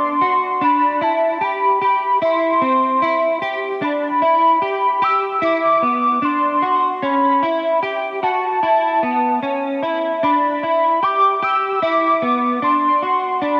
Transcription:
Already playing: D4 C6
0.21 F#4
0.61 D4 B5
1.01 E4 A5
1.41 G4 B5
1.82 G4 B5
2.22 E4 C6
2.61 C4
3.02 E4
3.42 G4
3.82 D4 B5
4.22 E4
4.62 G4
5.02 G4 E6
5.42 E4 D6
5.82 B3
6.22 D4 C6
6.62 F#4
7.02 C#4 B5
7.43 E4
7.83 G4
8.23 F#4 A5
8.63 E4
9.03 B3
9.43 C#4
9.83 E4
10.23 D4 B5
10.63 E4
11.03 G4 D6
11.43 G4 E6
11.82 E4 D6
12.22 B3
12.62 D4 C6
13.02 F#4
13.42 D4 B5

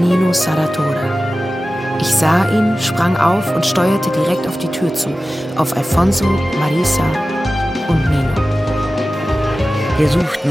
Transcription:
Already playing: G#2 C3 D#3 G#3 C4 D#4 F4 G4 G#4 C5
0.10 C#5
0.41 D#5
1.01 G#2 F3 C4 F4 G4 G#4 C5 F5
1.32 C4 F4 G4 G#4 C5 G5
1.63 G#5
1.93 C4 F4 G#4 C5
2.25 F5
2.86 F5
3.46 C3 D#3 G3 C4 D#4 G4 C5 D#5
3.77 C4 D#4 G4 C5 D#5
4.38 C4 D#4 G4 C5 D#5
5.90 F1 F2 C3 F3 G#3 C4 F4 G4 G#4 C5, kick, closed hi-hat
5.96 F3
6.07 closed hi-hat
6.22 F1 G#3 C4 F4 G4 G#4 C5 C6, closed hi-hat
6.37 G#3 C4 G4, closed hi-hat
6.53 snare, closed hi-hat, tambourine
6.68 muted clean electric guitar stroke, closed hi-hat
6.83 G1 G#3 C4 F4 G4 G#4 C5, closed hi-hat
6.99 muted clean electric guitar stroke, closed hi-hat
7.13 F2 C3 F3 G#5, muted clean electric guitar stroke, closed hi-hat
7.29 G#3 C4 G4, closed hi-hat
7.45 G#1 G#3 C4 G4 G5, closed hi-hat
7.60 closed hi-hat
7.75 F2 C3 F3, muted clean electric guitar stroke, snare, closed hi-hat, tambourine
7.91 A#1, muted clean electric guitar stroke, closed hi-hat
8.06 F#1 F5, kick, open hi-hat
8.21 G1, muted clean electric guitar stroke, closed hi-hat
8.36 G#1 G#2 C3 D#3 G#3 C4 D#4 G4 G#4 C5 D#5, kick, closed hi-hat
8.52 closed hi-hat
8.66 G#1 D#3 G#3 C4 D#4 G4 G#4 C5, closed hi-hat
8.82 D#4 G4 C5, closed hi-hat
8.98 snare, closed hi-hat, tambourine
9.13 muted clean electric guitar stroke, closed hi-hat
9.28 G#1 C3 D#4 G4 G#4 C5 D#5, kick, closed hi-hat
9.44 muted clean electric guitar stroke, closed hi-hat
9.58 G#2 D#3 G#3 C#5, muted clean electric guitar stroke, kick, closed hi-hat
9.74 D#4 G4 C5, closed hi-hat
9.89 D#4 G4 C5, kick, closed hi-hat
10.05 G#1, muted clean electric guitar stroke, closed hi-hat

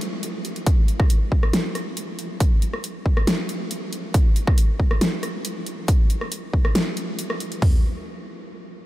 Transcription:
0.01 closed hi-hat
0.23 closed hi-hat
0.45 closed hi-hat
0.56 closed hi-hat
0.66 kick, closed hi-hat
0.88 closed hi-hat
1.00 kick, cross-stick
1.10 closed hi-hat
1.32 kick
1.43 cross-stick
1.53 snare, closed hi-hat
1.75 cross-stick, closed hi-hat
1.97 closed hi-hat
2.19 closed hi-hat
2.40 kick, closed hi-hat
2.62 closed hi-hat
2.73 cross-stick
2.84 closed hi-hat
3.06 kick
3.17 cross-stick
3.27 snare, closed hi-hat
3.49 closed hi-hat
3.71 closed hi-hat
3.93 closed hi-hat
4.14 kick, closed hi-hat
4.36 closed hi-hat
4.47 kick, cross-stick
4.58 closed hi-hat
4.80 kick
4.91 cross-stick
5.01 snare, closed hi-hat
5.23 cross-stick, closed hi-hat
5.45 closed hi-hat
5.66 closed hi-hat
5.88 kick, closed hi-hat
6.10 closed hi-hat
6.21 cross-stick
6.32 closed hi-hat
6.53 kick
6.65 cross-stick
6.75 snare, closed hi-hat
6.97 closed hi-hat
7.19 closed hi-hat
7.30 cross-stick
7.40 closed hi-hat
7.52 closed hi-hat
7.62 kick, floor tom, open hi-hat

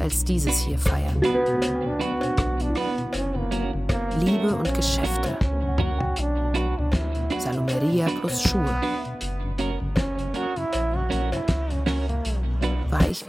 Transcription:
0.10 B1, closed hi-hat
0.32 B2
0.47 F#3 B3 D4 F#4 B4, closed hi-hat
0.71 C#2 B2
0.86 D2, kick, cross-stick, closed hi-hat, cowbell
1.08 B2, closed hi-hat
1.24 F#3 B3 D4 F#4 B4, closed hi-hat
1.46 B2, closed hi-hat
1.62 closed hi-hat, cowbell
1.85 B2 D4
1.99 F#3 B3 D4 F#4 B4, closed hi-hat
2.21 B2, closed hi-hat, cowbell
2.37 B1, kick, cross-stick, closed hi-hat
2.60 B2 D4, closed hi-hat
2.75 F#3 B3 D4 F#4 B4, cross-stick, open hi-hat
2.98 B2, closed hi-hat
3.13 F#1 C#4, closed hi-hat, cowbell
3.35 F#2 C#3 A#3
3.51 F#3 A#3 C#4 F#4 A#4, closed hi-hat
3.73 G1 F#2 C#3
3.89 F#1 A#3, kick, cross-stick, closed hi-hat, cowbell
4.11 F#2 C#3, closed hi-hat
4.26 F#3 A3 A#3 C#4 F#4 A#4, closed hi-hat
4.48 F#2 C#3 A#3, closed hi-hat
4.65 A#1 C#4, closed hi-hat, cowbell
4.87 F#2 C#3
5.03 A#1 F#3 A#3 C#4 F#4 A#4, closed hi-hat
5.24 F#2 C#3, closed hi-hat, cowbell
5.28 E4
5.41 C#2 C#4, kick, snare
5.62 F#2 C#3
5.78 F#3 A#3 C#4 F#4 A#4, mid tom
6.00 F#2 C#3, floor tom
6.16 B1 D4, closed hi-hat
6.40 B2
6.54 F#3 B3 D4 F#4 B4, closed hi-hat
6.78 C#2 B2 D4
6.92 D2 E4, kick, snare, closed hi-hat, cowbell
7.15 B2, closed hi-hat
7.30 F#3 B3 D4 F#4 B4, closed hi-hat
7.53 B2 E4, closed hi-hat
7.68 D4, closed hi-hat, cowbell
7.91 B2
8.06 F#3 B3 D4 F#4 B4, closed hi-hat
8.28 B2 B3, closed hi-hat, cowbell
8.45 B1, kick, snare, closed hi-hat
8.67 B2, closed hi-hat
8.82 F#3 B3 D4 F#4 B4, open hi-hat
9.05 B2, closed hi-hat
9.21 F#1, closed hi-hat
9.43 F#2 C#3
9.58 F#3 A#3 C#4 F#4 A#4, closed hi-hat
9.80 G1 F#2 C#3
9.96 F#1 C#4, kick, snare, closed hi-hat, cowbell
10.18 F#2 C#3, closed hi-hat
10.34 F#3 A#3 C#4 F#4 A#4, closed hi-hat
10.56 F#2 C#3 E4, closed hi-hat
10.73 A#1, closed hi-hat, cowbell
10.94 F#2 C#3 F#4
11.09 A#1 F#3 A#3 C#4 F#4 A#4, closed hi-hat
11.32 F#2 C#3 E4, closed hi-hat, cowbell
11.48 C#2, kick, snare, closed hi-hat
11.70 F#2 C#3 C#4, closed hi-hat
11.86 F#3 A#3 C#4 F#4 A#4, snare, open hi-hat
12.08 F#2 C#3 A#3, closed hi-hat
12.25 B1, closed hi-hat
12.46 B2
12.61 F#3 B3 D4 F#4 B4, closed hi-hat
12.83 C#2 B2
13.00 D2 D4, kick, snare, closed hi-hat, cowbell

